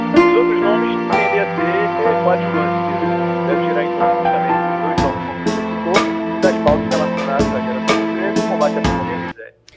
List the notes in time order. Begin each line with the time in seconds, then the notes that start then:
Already playing: G2 F3 A#3 D4 G4
0.14 D4 F4
0.62 A#3
1.10 G2 G3 C4 G4
1.57 F4
2.05 G2
2.54 F4
3.02 F3
3.51 F4
4.00 G2 F5
4.25 G5
4.49 F4 A5
4.97 F2 E4 A4, kick, closed hi-hat
5.46 A3, closed hi-hat
5.94 E4, cross-stick, closed hi-hat
6.43 A3, closed hi-hat
6.67 kick
6.91 C4 E4, closed hi-hat
7.17 cross-stick
7.39 A3, kick, closed hi-hat
7.88 E4, cross-stick, closed hi-hat
8.36 A3, closed hi-hat
8.61 closed hi-hat
8.83 F2 C4 D4, kick, closed hi-hat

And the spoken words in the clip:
Os outros nomes tendem a ser é, coadjuvantes, Ciro deve girar em torno justamente dos dois nomes, como você citou, e das pautas relacionadas à geração de emprego, combate à fome e à miséria.